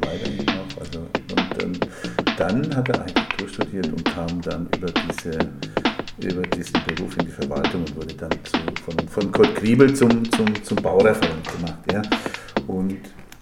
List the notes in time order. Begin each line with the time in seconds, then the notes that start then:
0.03 F#1, kick, closed hi-hat, crash, cabasa
0.25 C#2, closed hi-hat, cabasa
0.39 C#2, cabasa
0.48 snare, closed hi-hat, cabasa
0.70 closed hi-hat, cabasa
0.84 cabasa
0.93 closed hi-hat, cabasa
1.15 F#1, finger snap, kick, closed hi-hat, cabasa
1.29 closed hi-hat, cabasa
1.37 snare, closed hi-hat, cabasa
1.51 kick
1.60 finger snap, closed hi-hat, cabasa
1.74 closed hi-hat, cabasa
1.82 D#1, kick, closed hi-hat, cabasa
2.04 A#1, closed hi-hat, cabasa
2.19 A#1, kick, cabasa
2.27 snare, closed hi-hat, cabasa
2.41 kick
2.49 closed hi-hat, cabasa
2.64 closed hi-hat, cabasa
2.72 D#1, closed hi-hat, cabasa
2.86 finger snap
2.94 kick, closed hi-hat, cabasa
3.08 closed hi-hat, cabasa
3.16 snare, closed hi-hat, cabasa
3.31 finger snap
3.39 finger snap, closed hi-hat, cabasa
3.53 closed hi-hat, cabasa
3.61 G#1, kick, closed hi-hat, cabasa
3.84 D#2, closed hi-hat, cabasa
3.98 D#1, cabasa
4.06 snare, closed hi-hat, cabasa
4.28 closed hi-hat, cabasa
4.43 cabasa
4.51 closed hi-hat, cabasa
4.73 G#1, finger snap, kick, closed hi-hat, cabasa
4.88 closed hi-hat, cabasa
4.96 snare, closed hi-hat, cabasa
5.10 kick
5.18 finger snap, closed hi-hat, cabasa
5.32 closed hi-hat, cabasa
5.40 C#2, kick, closed hi-hat, cabasa
5.63 G#1, closed hi-hat, cabasa
5.77 G#1, kick, cabasa
5.85 snare, closed hi-hat, cabasa
5.99 kick
6.08 closed hi-hat, cabasa
6.22 closed hi-hat, cabasa
6.30 G#1, closed hi-hat, cabasa
6.44 finger snap
6.52 kick, closed hi-hat, cabasa
6.67 C#2, closed hi-hat, cabasa
6.75 snare, closed hi-hat, cabasa
6.89 finger snap
6.97 B1, finger snap, closed hi-hat, cabasa
7.11 closed hi-hat, cabasa
7.20 F#1, kick, closed hi-hat, cabasa
7.42 C#2, closed hi-hat, cabasa
7.56 C#2, cabasa
7.64 snare, closed hi-hat, cabasa
7.87 closed hi-hat, cabasa
8.01 cabasa
8.09 closed hi-hat, cabasa
8.31 F#1, finger snap, kick, closed hi-hat, cabasa
8.46 closed hi-hat, cabasa
8.54 snare, closed hi-hat, cabasa
8.68 kick
8.76 finger snap, closed hi-hat, cabasa
8.91 closed hi-hat, cabasa
8.98 D#1, kick, closed hi-hat, cabasa
9.21 A#1, closed hi-hat, cabasa
9.35 A#1, kick, cabasa
9.44 snare, closed hi-hat, cabasa
9.57 kick
9.66 closed hi-hat, cabasa
9.80 closed hi-hat, cabasa
9.88 D#1, closed hi-hat, cabasa
10.02 finger snap
10.10 kick, closed hi-hat, cabasa
10.25 closed hi-hat, cabasa
10.33 snare, closed hi-hat, cabasa
10.47 finger snap
10.55 finger snap, closed hi-hat, cabasa
10.69 closed hi-hat, cabasa
10.77 G#1, kick, closed hi-hat, cabasa
11.00 D#2, closed hi-hat, cabasa
11.14 D#1, cabasa
11.22 snare, closed hi-hat, cabasa
11.45 closed hi-hat, cabasa
11.59 cabasa
11.67 closed hi-hat, cabasa
11.89 G#1, finger snap, kick, closed hi-hat, cabasa
12.04 closed hi-hat, cabasa
12.12 snare, closed hi-hat, cabasa
12.26 kick
12.34 finger snap, closed hi-hat, cabasa
12.48 closed hi-hat, cabasa
12.57 C#2, kick, closed hi-hat, cabasa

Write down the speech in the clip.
weiterhin noch. Also, und, und dann hat er Architektur studiert und kam dann über, diese, über diesen Beruf in die Verwaltung und wurde dann zu, von, von Kurt Kriebel zum, zum, zum Baureferent gemacht. Ja. Und